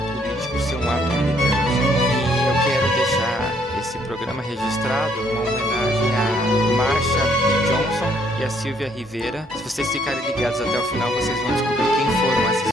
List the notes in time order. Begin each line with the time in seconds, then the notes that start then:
Already playing: A1 A2 A4 C#5 A5
0.22 B1 B2 B4 B5
0.35 D3 D5 D6
0.50 C#2 C#3 A4 C#5 C#6
0.65 D3 D5 D6
0.80 E2 E3 E5 E6
1.08 D2 D3 B4 D5 D6
1.37 C#2 C#3 C#5 C#6
1.51 A2 A4 A5
1.65 B1 B2 B4 D5 B5
1.80 C#3 C#5 C#6
1.94 B1 B2 B4 B5
2.08 A2 A4 A5
2.22 E1 E2 G#4 C#5 G#5
2.51 E1 E2 A4 A5
2.66 C#5 C#6
2.79 F#1 F#2 B4 B5
3.09 F#1 F#2
3.38 E1 E2 A4 B4 A5
3.68 E1 E2
3.98 E1 E2
4.12 B4 B5
4.27 E1 E2 C#5 C#6
4.41 B4 B5
4.57 A1 A2 A4 C#5 A5
4.73 C#5 C#6
4.86 B4 B5
5.15 A1 A2 A4 C#5 C#6
5.45 E5 E6
5.60 C#5 C#6
5.71 A1 A2 F#4 D6
5.76 D5
6.02 C#5 C#6
6.17 A4 A5
6.29 A1 A2 B4 B5
6.86 E1 E2 G#4 C#5 C#6
7.14 B4
7.43 G#1 G#2
7.73 B4 B5
7.88 G#4 G#5
8.02 A1 A2 A4 C#5 A5
9.20 A1 E3 C#4 A4 A5
9.50 A1 E3 C#4 B4 B5
9.78 A1 E3 C#4 E4 C#5 C#6
10.07 A1 E3 C#4 E5 E6
10.23 C#5 C#6
10.35 A1 F#3 D4 F#4 D5 D6
10.64 A1 F#3 D4 C#5 C#6
10.92 A1 F#3 D4 F#4 B4 B5
11.21 A1 F#3 D4
11.49 E1 F3 D4 G#4 G#5
11.78 E1 F3 D4 A4 A5
12.06 F#1 A3 C#4 A4 B4 B5
12.36 F#1 A3 C#4
12.64 E1 A3 E4 A4 B4 A5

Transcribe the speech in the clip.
político, ser um ato militante. E eu quero deixar esse programa registrado uma homenagem a Marsha P. Johnson e a Silvia Rivera. Se vocês ficarem ligados até o final, vocês vão descobrir quem foram essas